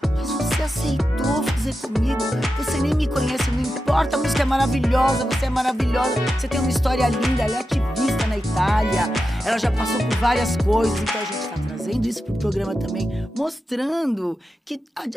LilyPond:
<<
  \new Staff \with { instrumentName = "Trumpet section" } { \time 4/4 \key d \lydian \tempo 4 = 125 r2 b'8. r4 r16 | r16 a'8 r16 a'8 r2 r8 | r2 b'8. r4 r16 | r16 a'8 fis'8 r4. r16 fis'8. r16 |
r2 b'8. r4 r16 | r16 a'8 r16 a'8 r2 r8 | r2 b'8. r4 r16 | }
  \new Staff \with { instrumentName = "Clean electric guitar" } { \time 4/4 \key d \lydian <e' fis' cis''>8 r16 <e' fis' d''>16 r4 <e' fis' cis''>8 r4. | <dis' gis' a' cis''>8 r16 <dis' gis' a' b'>16 r8 <d' fis' gis' cis''>4. r4 | <e' fis' cis''>8 r16 <e' fis' cis''>16 r4 <e' fis' cis''>8 r4. | <dis' gis' a' cis''>8 r16 <dis' gis' a' dis''>16 r8 <d' fis' gis' cis''>4. r4 |
<e' fis' cis''>8 r16 <e' fis' cis''>16 r4 <e' fis' cis''>8 r4. | <dis' gis' a' cis''>8 r16 <dis' gis' a' dis''>16 r8 <d' fis' gis' cis''>4. gis''4 | r8 <e' fis' cis''>16 r8 <e' fis' b'>8 r8. <e' fis' cis''>4 r8 | }
  \new Staff \with { instrumentName = "Analog polysynth" } { \time 4/4 \key d \lydian <a d' e' fis' cis''>8 <a d' e' fis' cis''>16 <a d' fis' cis''>16 r8 <a d' e' fis' cis''>16 r8 <a d' e' fis' cis''>8 <a d' e' fis' cis''>16 r4 | <a dis' fis' gis' cis''>8 <a dis' fis' gis' cis''>16 <dis' fis' gis' cis''>16 r8 <b d' fis' gis' cis''>16 r8 <b d' fis' gis' cis''>8 r8. <b d' fis' gis' d''>16 r16 | <a d' e' fis' cis''>8 <a d' e' fis' cis''>16 <a d' e' fis' cis''>16 r8 <a d' e' fis' cis''>16 r8 <a d' e' fis' cis''>8 <a d' e' fis' cis''>16 r4 | <a dis' fis' gis' cis''>8 <a dis' fis' gis' cis''>16 <a dis' fis' gis' cis''>16 r8 <b d' fis' gis' cis''>16 r8 <b d' fis' gis' cis''>8 <b d' fis' gis' cis''>16 r4 |
<a d' e' fis' cis''>8 <a d' e' fis' cis''>16 <a d' e' fis' cis''>16 r8 <a d' e' fis' cis''>16 r8 <a d' e' fis' cis''>8 <a d' e' fis' cis''>16 r4 | <a dis' fis' gis' cis''>8 <a dis' fis' gis' cis''>16 <a dis' gis'>16 r8 <b d' fis' gis' cis''>16 r8 <b d' fis' gis' cis''>8 r8. <b d' fis' gis' d''>16 r16 | <a d' e' fis' cis''>8 <a d' e' fis' cis''>16 <a d' e' fis' cis''>16 r8 <a d' e' fis' cis''>16 r8 <a d' e' fis' cis''>8 <a d' e' fis' cis''>16 r4 | }
  \new Staff \with { instrumentName = "Fingered electric bass" } { \clef bass \time 4/4 \key d \lydian d,16 r8 a,,16 r8 a,,16 d,16 a,,16 r16 a,,16 r16 a,,16 a,,16 r8 | b,,16 r8 b,16 r8 e,,16 e,16 b,,16 r16 d,16 r16 b,,16 d,16 r8 | d,16 r8 a,,16 r8 a,,16 d,16 a,,16 r16 a,,16 r16 a,,16 a,,16 r8 | b,,16 r8 b,16 r8 e,,16 e,16 b,,16 r16 d,16 r16 b,,16 d,16 r8 |
d,16 r8 a,,16 r8 a,,16 d,16 a,,16 r16 a,,16 r16 a,,16 a,,16 r8 | b,,16 r8 b,16 r8 e,,16 e,16 r8 e,,8 r4 | d,16 r8 a,,16 r8 a,,16 d,16 a,,16 r16 a,,16 r16 a,,16 a,,16 r8 | }
  \new DrumStaff \with { instrumentName = "Drums" } \drummode { \time 4/4 <hh bd>8 hho16 hh16 <hc hh bd>16 hh16 hho16 hh16 <hh bd>8 hho16 hh16 <hc hh bd>16 hh16 hho16 hh16 | <hh bd>8 hho16 hh16 <hc hh bd>16 hh16 hho16 hh16 <hh bd>8 hho16 <hc hh>16 <hc hh bd>16 hh16 hho16 hh16 | <hh bd>8 hho16 hh16 <hc hh bd>16 hh16 hho16 hh16 <hh bd>8 hho16 hh16 <hc hh bd>16 hh16 hho16 hh16 | <hh bd>8 hho16 hh16 <hc hh bd>16 hh16 hho16 hh16 <hh bd>8 hho16 <hc hh>16 <hc hh bd>16 hh16 hho16 hh16 |
<hh bd>8 hho16 hh16 <hc hh bd>16 hh16 hho16 hh16 <hh bd>8 hho16 hh16 <hc hh bd>16 hh16 hho16 hh16 | <hh bd>16 hh16 hho16 hh16 <hc hh bd>16 hh16 hho16 hh16 <hh bd>16 hh16 hho16 <hc hh>16 <hc hh>16 hh16 hho16 hh16 | hh16 hh8 hh16 hh16 hh8 hh16 hh16 hh8 hh16 hh8. hh16 | }
>>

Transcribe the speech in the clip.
mas você aceitou fazer comigo? Você nem me conhece, não importa, a música é maravilhosa, você é maravilhosa, você tem uma história linda, ela é ativista na Itália, legal. ela já passou por várias coisas, então a gente está trazendo isso para o programa também, mostrando que a,